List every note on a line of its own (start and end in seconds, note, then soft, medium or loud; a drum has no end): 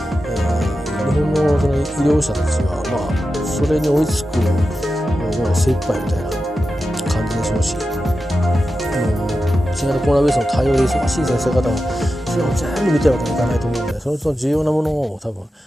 0.00 0.34 G2 medium
0.00 0.34 F3 medium
0.00 0.34 D#4 loud
0.00 4.54 D#4 medium
0.00 10.99 D#4 medium
0.00 3.05 G4 medium
0.00 3.05 A#4 medium
0.00 4.96 A#4 medium
0.00 1.07 F5 medium
0.00 3.98 F5 medium
0.12 0.16 F4 medium
0.12 kick loud
0.12 shaker soft
0.24 0.31 C5 medium
0.36 0.68 D#2 medium
0.36 0.58 G2 medium
0.36 0.58 F3 medium
0.36 0.58 D#4 medium
0.36 open hi-hat loud
0.36 shaker medium
0.49 0.53 F4 medium
0.49 shaker soft
0.61 0.81 G2 medium
0.61 0.81 F3 medium
0.61 0.81 D#4 loud
0.61 0.68 G4 loud
0.61 kick loud
0.61 shaker soft
0.74 0.83 D#1 loud
0.86 1.51 G2 medium
0.86 1.51 G3 loud
0.86 0.90 F4 medium
0.86 open hi-hat loud
0.86 shaker medium
0.91 3.09 G5 medium
0.99 1.05 C5 medium
0.99 shaker soft
1.11 1.42 D#1 medium
1.11 2.82 G2 medium
1.11 2.82 F3 medium
1.11 2.82 D#4 loud
1.11 3.07 D#5 medium
1.11 kick loud
1.11 shaker soft
1.24 1.28 F4 medium
1.36 1.43 G4 loud
1.36 open hi-hat loud
1.36 shaker medium
1.48 1.79 D#2 medium
1.48 shaker soft
1.60 1.65 F4 medium
1.60 kick loud
1.60 shaker soft
1.73 1.80 C5 medium
1.85 open hi-hat loud
1.85 shaker medium
1.98 2.29 D#1 loud
1.98 2.02 F4 medium
1.98 shaker soft
2.10 2.17 G4 loud
2.10 kick loud
2.10 shaker soft
2.35 2.66 D#2 loud
2.35 2.39 F4 medium
2.35 open hi-hat loud
2.35 shaker medium
2.47 2.54 C5 medium
2.47 shaker soft
2.60 kick loud
2.60 shaker soft
2.72 3.03 A#1 medium
2.72 2.76 F4 medium
2.84 3.06 G2 medium
2.84 3.06 F3 medium
2.84 3.06 D#4 loud
2.84 2.91 G4 loud
2.84 open hi-hat loud
2.84 shaker medium
2.97 shaker soft
3.09 3.41 F1 loud
3.09 4.30 G#2 medium
3.09 3.74 C3 medium
3.09 4.30 F3 medium
3.09 3.74 C4 loud
3.09 4.30 D#4 loud
3.09 11.75 F4 medium
3.09 10.99 G#4 medium
3.09 10.99 C5 medium
3.09 13.91 F5 medium
3.09 kick loud
3.09 shaker soft
3.22 3.26 F4 medium
3.34 3.41 G#4 loud
3.34 13.91 C5 medium
3.34 open hi-hat loud
3.34 shaker medium
3.47 3.78 F1 medium
3.47 shaker soft
3.59 3.63 F4 medium
3.59 kick loud
3.59 shaker soft
3.71 3.78 C5 medium
3.82 8.30 G#5 medium
3.82 open hi-hat loud
3.82 shaker medium
3.96 4.05 F1 loud
3.96 4.00 F4 medium
3.96 shaker soft
4.09 4.15 G#4 loud
4.09 kick loud
4.09 shaker soft
4.33 4.65 F2 medium
4.33 4.55 G#2 medium
4.33 4.55 F3 medium
4.33 4.55 D#4 medium
4.33 4.37 F4 medium
4.33 open hi-hat loud
4.33 shaker medium
4.46 4.53 C5 medium
4.46 shaker soft
4.58 4.78 G#2 medium
4.58 4.78 F3 medium
4.58 4.78 D#4 loud
4.58 kick loud
4.58 shaker soft
4.71 4.79 F1 loud
4.71 4.75 F4 medium
4.83 5.47 D#3 medium
4.83 5.47 D#4 loud
4.83 4.90 G#4 loud
4.83 open hi-hat loud
4.83 shaker medium
4.96 shaker medium
5.08 5.39 F1 medium
5.08 6.78 G#2 medium
5.08 6.78 F3 medium
5.08 6.78 D#4 loud
5.08 5.12 F4 medium
5.08 kick loud
5.08 shaker soft
5.20 5.27 C5 medium
5.33 open hi-hat loud
5.33 shaker medium
5.45 5.76 F2 medium
5.45 5.49 F4 medium
5.45 shaker soft
5.57 5.64 G#4 loud
5.57 kick loud
5.57 shaker soft
5.82 5.86 F4 medium
5.82 open hi-hat loud
5.82 shaker medium
5.94 6.26 F1 loud
5.94 6.01 C5 medium
5.94 shaker soft
6.07 kick loud
6.07 shaker soft
6.19 6.23 F4 medium
6.31 6.40 G#1 loud
6.31 6.38 G#4 loud
6.31 open hi-hat loud
6.31 shaker medium
6.44 shaker soft
6.56 6.61 F4 medium
6.56 kick loud
6.56 shaker soft
6.69 6.77 F1 medium
6.69 6.76 C5 medium
6.81 7.03 G#2 medium
6.81 7.03 F3 medium
6.81 7.03 D#4 loud
6.81 open hi-hat loud
6.81 shaker medium
6.94 6.98 F4 medium
6.94 shaker medium
7.06 7.37 F1 loud
7.06 8.27 G#2 medium
7.06 7.71 D#3 medium
7.06 8.27 F3 medium
7.06 7.71 D#4 loud
7.06 8.27 D#4 loud
7.06 7.13 G#4 loud
7.06 kick loud
7.06 shaker soft
7.31 7.35 F4 medium
7.31 open hi-hat loud
7.31 shaker medium
7.43 7.74 F1 medium
7.43 7.50 C5 medium
7.43 shaker soft
7.56 kick loud
7.56 shaker soft
7.68 7.72 F4 medium
7.80 7.87 G#4 loud
7.80 open hi-hat loud
7.80 shaker medium
7.93 8.01 F1 loud
7.93 shaker soft
8.05 8.09 F4 medium
8.05 kick loud
8.05 shaker soft
8.15 8.25 C5 medium
8.15 12.62 A#5 medium
8.30 8.61 F2 medium
8.30 8.52 G#2 medium
8.30 8.52 F3 medium
8.30 8.52 D#4 medium
8.30 open hi-hat loud
8.30 shaker medium
8.42 8.47 F4 medium
8.42 shaker soft
8.55 8.74 G#2 medium
8.55 8.74 F3 medium
8.55 8.74 D#4 loud
8.55 8.62 G#4 loud
8.55 kick loud
8.55 shaker soft
8.67 8.76 F1 loud
8.79 9.44 D#3 medium
8.79 9.44 D#4 loud
8.79 8.84 F4 medium
8.79 open hi-hat loud
8.79 shaker medium
8.92 8.99 C5 medium
8.92 shaker medium
9.04 9.36 F1 medium
9.04 10.75 G#2 medium
9.04 10.75 F3 medium
9.04 10.75 D#4 loud
9.04 kick loud
9.04 shaker soft
9.17 9.21 F4 medium
9.29 9.36 G#4 loud
9.29 open hi-hat loud
9.29 shaker medium
9.42 9.73 F2 medium
9.42 shaker soft
9.54 9.58 F4 medium
9.54 kick loud
9.54 shaker soft
9.66 9.73 C5 medium
9.79 open hi-hat loud
9.79 shaker medium
9.91 10.22 F1 loud
9.91 9.95 F4 medium
9.91 shaker soft
10.03 10.10 G#4 loud
10.03 kick loud
10.03 shaker soft
10.28 10.37 G#1 loud
10.28 10.35 F5 loud
10.28 open hi-hat loud
10.28 shaker medium
10.41 10.51 F5 medium
10.41 shaker soft
10.53 10.60 C5 medium
10.53 kick loud
10.53 shaker soft
10.66 10.97 C2 medium
10.66 10.76 F5 loud
10.78 11.00 G#2 medium
10.78 11.00 F3 medium
10.78 11.00 D#4 loud
10.78 10.85 G4 loud
10.78 open hi-hat loud
10.78 shaker medium
10.90 10.97 F5 loud
10.90 shaker soft
11.02 11.34 A#1 loud
11.02 12.24 A#2 medium
11.02 11.67 C3 medium
11.02 12.24 F3 medium
11.02 13.91 C4 medium
11.02 11.67 C4 loud
11.02 12.24 C4 loud
11.02 13.91 F4 medium
11.02 13.91 A#4 medium
11.02 kick loud
11.02 shaker soft
11.15 11.19 F4 medium
11.27 11.34 G#4 loud
11.27 open hi-hat loud
11.27 ride medium
11.27 shaker medium
11.40 11.71 A#1 medium
11.40 shaker soft
11.52 11.56 F4 medium
11.52 kick loud
11.52 shaker soft
11.65 11.72 C5 medium
11.69 13.91 F5 medium
11.77 open hi-hat loud
11.77 ride medium
11.77 shaker medium
11.89 11.98 A#1 loud
11.89 11.94 F4 medium
11.89 shaker soft
12.02 12.09 G#4 loud
12.02 kick loud
12.02 shaker soft
12.27 12.58 A#2 medium
12.27 12.49 A#2 medium
12.27 12.49 F3 medium
12.27 12.49 C4 loud
12.27 12.31 F4 medium
12.27 open hi-hat loud
12.27 ride medium
12.27 shaker medium
12.39 12.46 C5 medium
12.39 shaker soft
12.51 12.71 A#2 medium
12.51 12.71 F3 medium
12.51 12.71 C4 loud
12.51 kick loud
12.51 shaker soft
12.64 12.73 A#1 loud
12.64 12.68 F4 medium
12.76 13.41 D#3 medium
12.76 13.41 D#4 loud
12.76 12.83 G#4 loud
12.76 open hi-hat loud
12.76 ride medium
12.76 shaker medium
12.89 shaker soft
13.01 13.32 A#1 medium
13.01 13.91 A#2 medium
13.01 13.91 F3 medium
13.01 13.91 C4 loud
13.01 13.05 F4 medium
13.01 kick loud
13.01 shaker soft
13.13 13.20 C5 medium
13.26 open hi-hat loud
13.26 ride medium
13.26 shaker medium
13.38 13.70 A#2 medium
13.38 13.42 F4 medium
13.38 shaker soft
13.50 13.57 G#4 loud
13.50 kick loud
13.50 shaker soft
13.75 13.80 F4 medium
13.75 open hi-hat loud
13.75 ride medium
13.75 shaker medium
13.88 13.91 A#1 loud
13.88 13.91 C5 medium
13.88 shaker soft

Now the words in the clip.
えー、日本のその医療者たちはまあそれに追いつくので精一杯みたいな感じでしょうしあの新型コロナウイルスの対応で忙しい先生方はそれを全部見てるわけにいかないと思うんでそのうちの重要なものを多分